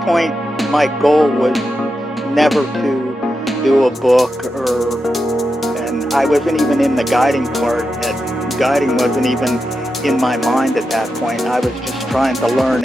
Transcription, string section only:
0, 0, Header, 1, 2, 480
1, 0, Start_track
1, 0, Key_signature, -6, "minor"
1, 0, Tempo, 480000
1, 109, Time_signature, 4, 2, 24, 8
1, 12812, End_track
2, 0, Start_track
2, 0, Title_t, "String section"
2, 0, Program_c, 0, 48
2, 0, Note_on_c, 0, 46, 66
2, 0, Note_on_c, 0, 56, 68
2, 0, Note_on_c, 0, 61, 81
2, 3909, Note_off_c, 0, 46, 0
2, 3910, Note_off_c, 0, 56, 0
2, 3910, Note_off_c, 0, 61, 0
2, 3947, Note_on_c, 0, 39, 71
2, 3947, Note_on_c, 0, 54, 85
2, 3948, Note_on_c, 0, 46, 70
2, 11588, Note_off_c, 0, 39, 0
2, 11588, Note_off_c, 0, 46, 0
2, 11588, Note_off_c, 0, 54, 0
2, 11627, Note_on_c, 0, 46, 78
2, 11627, Note_on_c, 0, 56, 70
2, 11627, Note_on_c, 0, 61, 88
2, 12812, Note_off_c, 0, 46, 0
2, 12812, Note_off_c, 0, 56, 0
2, 12812, Note_off_c, 0, 61, 0
2, 12812, End_track
0, 0, End_of_file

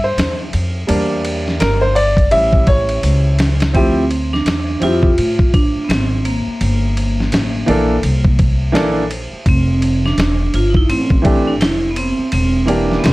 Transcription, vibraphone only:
0, 0, Header, 1, 2, 480
1, 0, Start_track
1, 0, Key_signature, -1, "minor"
1, 0, Tempo, 714286
1, 598, Time_signature, 4, 2, 24, 8
1, 8818, End_track
2, 0, Start_track
2, 0, Title_t, "Vibraphone"
2, 0, Program_c, 0, 11
2, 2522, Note_on_c, 0, 60, 85
2, 2912, Note_on_c, 0, 62, 94
2, 2917, Note_off_c, 0, 60, 0
2, 3247, Note_on_c, 0, 65, 110
2, 3252, Note_off_c, 0, 62, 0
2, 3696, Note_off_c, 0, 65, 0
2, 3721, Note_on_c, 0, 62, 98
2, 3928, Note_on_c, 0, 59, 62
2, 3929, Note_off_c, 0, 62, 0
2, 3960, Note_on_c, 0, 60, 87
2, 3962, Note_off_c, 0, 59, 0
2, 4202, Note_on_c, 0, 58, 77
2, 4206, Note_off_c, 0, 60, 0
2, 5613, Note_off_c, 0, 58, 0
2, 6375, Note_on_c, 0, 60, 94
2, 6726, Note_off_c, 0, 60, 0
2, 6756, Note_on_c, 0, 62, 93
2, 7090, Note_on_c, 0, 65, 104
2, 7094, Note_off_c, 0, 62, 0
2, 7186, Note_off_c, 0, 65, 0
2, 7191, Note_on_c, 0, 63, 70
2, 7226, Note_off_c, 0, 63, 0
2, 7235, Note_on_c, 0, 64, 98
2, 7321, Note_on_c, 0, 60, 94
2, 7326, Note_off_c, 0, 64, 0
2, 7711, Note_on_c, 0, 62, 86
2, 7717, Note_off_c, 0, 60, 0
2, 7795, Note_off_c, 0, 62, 0
2, 7800, Note_on_c, 0, 64, 95
2, 7988, Note_off_c, 0, 64, 0
2, 8003, Note_on_c, 0, 59, 60
2, 8039, Note_off_c, 0, 59, 0
2, 8044, Note_on_c, 0, 60, 84
2, 8264, Note_off_c, 0, 60, 0
2, 8286, Note_on_c, 0, 60, 84
2, 8517, Note_on_c, 0, 62, 86
2, 8529, Note_off_c, 0, 60, 0
2, 8706, Note_off_c, 0, 62, 0
2, 8729, Note_on_c, 0, 59, 62
2, 8761, Note_on_c, 0, 60, 81
2, 8762, Note_off_c, 0, 59, 0
2, 8818, Note_off_c, 0, 60, 0
2, 8818, End_track
0, 0, End_of_file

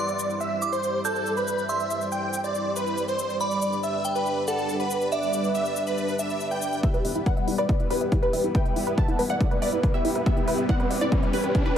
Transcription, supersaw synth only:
0, 0, Header, 1, 2, 480
1, 0, Start_track
1, 0, Key_signature, 1, "minor"
1, 0, Tempo, 428571
1, 1894, Time_signature, 4, 2, 24, 8
1, 13187, End_track
2, 0, Start_track
2, 0, Title_t, "Supersaw synth"
2, 0, Program_c, 0, 81
2, 0, Note_on_c, 0, 74, 97
2, 387, Note_off_c, 0, 74, 0
2, 453, Note_on_c, 0, 76, 100
2, 763, Note_off_c, 0, 76, 0
2, 812, Note_on_c, 0, 72, 81
2, 1123, Note_off_c, 0, 72, 0
2, 1172, Note_on_c, 0, 69, 90
2, 1483, Note_off_c, 0, 69, 0
2, 1533, Note_on_c, 0, 71, 88
2, 1843, Note_off_c, 0, 71, 0
2, 1893, Note_on_c, 0, 76, 91
2, 2306, Note_off_c, 0, 76, 0
2, 2374, Note_on_c, 0, 79, 94
2, 2683, Note_off_c, 0, 79, 0
2, 2733, Note_on_c, 0, 74, 85
2, 3043, Note_off_c, 0, 74, 0
2, 3092, Note_on_c, 0, 71, 89
2, 3403, Note_off_c, 0, 71, 0
2, 3454, Note_on_c, 0, 72, 92
2, 3763, Note_off_c, 0, 72, 0
2, 3813, Note_on_c, 0, 74, 94
2, 4226, Note_off_c, 0, 74, 0
2, 4294, Note_on_c, 0, 76, 96
2, 4603, Note_off_c, 0, 76, 0
2, 4652, Note_on_c, 0, 71, 80
2, 4963, Note_off_c, 0, 71, 0
2, 5014, Note_on_c, 0, 69, 94
2, 5323, Note_off_c, 0, 69, 0
2, 5373, Note_on_c, 0, 71, 88
2, 5683, Note_off_c, 0, 71, 0
2, 5734, Note_on_c, 0, 74, 94
2, 6147, Note_off_c, 0, 74, 0
2, 6213, Note_on_c, 0, 76, 95
2, 6523, Note_off_c, 0, 76, 0
2, 6573, Note_on_c, 0, 71, 84
2, 6883, Note_off_c, 0, 71, 0
2, 6933, Note_on_c, 0, 76, 92
2, 7243, Note_off_c, 0, 76, 0
2, 7293, Note_on_c, 0, 79, 89
2, 7603, Note_off_c, 0, 79, 0
2, 7653, Note_on_c, 0, 67, 72
2, 7653, Note_on_c, 0, 76, 99
2, 8066, Note_off_c, 0, 67, 0
2, 8066, Note_off_c, 0, 76, 0
2, 8133, Note_on_c, 0, 74, 80
2, 8133, Note_on_c, 0, 78, 98
2, 8443, Note_off_c, 0, 74, 0
2, 8443, Note_off_c, 0, 78, 0
2, 8493, Note_on_c, 0, 71, 73
2, 8493, Note_on_c, 0, 74, 79
2, 8803, Note_off_c, 0, 71, 0
2, 8803, Note_off_c, 0, 74, 0
2, 8853, Note_on_c, 0, 67, 76
2, 8853, Note_on_c, 0, 71, 91
2, 9163, Note_off_c, 0, 67, 0
2, 9163, Note_off_c, 0, 71, 0
2, 9212, Note_on_c, 0, 67, 74
2, 9213, Note_on_c, 0, 71, 89
2, 9523, Note_off_c, 0, 67, 0
2, 9523, Note_off_c, 0, 71, 0
2, 9572, Note_on_c, 0, 79, 98
2, 9573, Note_on_c, 0, 76, 76
2, 9986, Note_off_c, 0, 76, 0
2, 9986, Note_off_c, 0, 79, 0
2, 10053, Note_on_c, 0, 78, 78
2, 10053, Note_on_c, 0, 81, 97
2, 10363, Note_off_c, 0, 78, 0
2, 10363, Note_off_c, 0, 81, 0
2, 10413, Note_on_c, 0, 78, 87
2, 10414, Note_on_c, 0, 74, 71
2, 10723, Note_off_c, 0, 74, 0
2, 10723, Note_off_c, 0, 78, 0
2, 10775, Note_on_c, 0, 71, 76
2, 10775, Note_on_c, 0, 74, 96
2, 11084, Note_off_c, 0, 71, 0
2, 11084, Note_off_c, 0, 74, 0
2, 11134, Note_on_c, 0, 67, 70
2, 11135, Note_on_c, 0, 76, 89
2, 11444, Note_off_c, 0, 67, 0
2, 11444, Note_off_c, 0, 76, 0
2, 11494, Note_on_c, 0, 67, 77
2, 11494, Note_on_c, 0, 76, 94
2, 11907, Note_off_c, 0, 67, 0
2, 11907, Note_off_c, 0, 76, 0
2, 11975, Note_on_c, 0, 74, 77
2, 11975, Note_on_c, 0, 78, 100
2, 12284, Note_off_c, 0, 74, 0
2, 12284, Note_off_c, 0, 78, 0
2, 12335, Note_on_c, 0, 71, 74
2, 12335, Note_on_c, 0, 74, 89
2, 12644, Note_off_c, 0, 71, 0
2, 12644, Note_off_c, 0, 74, 0
2, 12695, Note_on_c, 0, 71, 93
2, 12696, Note_on_c, 0, 67, 77
2, 13004, Note_off_c, 0, 67, 0
2, 13004, Note_off_c, 0, 71, 0
2, 13055, Note_on_c, 0, 71, 88
2, 13056, Note_on_c, 0, 67, 74
2, 13187, Note_off_c, 0, 67, 0
2, 13187, Note_off_c, 0, 71, 0
2, 13187, End_track
0, 0, End_of_file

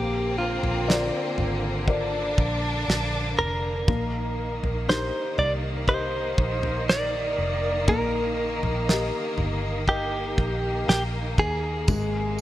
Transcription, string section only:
0, 0, Header, 1, 2, 480
1, 0, Start_track
1, 0, Key_signature, -3, "major"
1, 0, Tempo, 1000000
1, 1863, Time_signature, 4, 2, 24, 8
1, 5957, End_track
2, 0, Start_track
2, 0, Title_t, "String section"
2, 0, Program_c, 0, 48
2, 0, Note_on_c, 0, 50, 75
2, 0, Note_on_c, 0, 58, 82
2, 0, Note_on_c, 0, 60, 83
2, 894, Note_off_c, 0, 60, 0
2, 900, Note_on_c, 0, 62, 89
2, 1844, Note_off_c, 0, 50, 0
2, 1844, Note_off_c, 0, 58, 0
2, 1852, Note_off_c, 0, 62, 0
2, 1864, Note_on_c, 0, 51, 79
2, 1864, Note_on_c, 0, 58, 82
2, 5684, Note_off_c, 0, 51, 0
2, 5699, Note_on_c, 0, 48, 76
2, 5700, Note_on_c, 0, 56, 67
2, 5957, Note_off_c, 0, 48, 0
2, 5957, Note_off_c, 0, 56, 0
2, 5957, Note_off_c, 0, 58, 0
2, 5957, End_track
0, 0, End_of_file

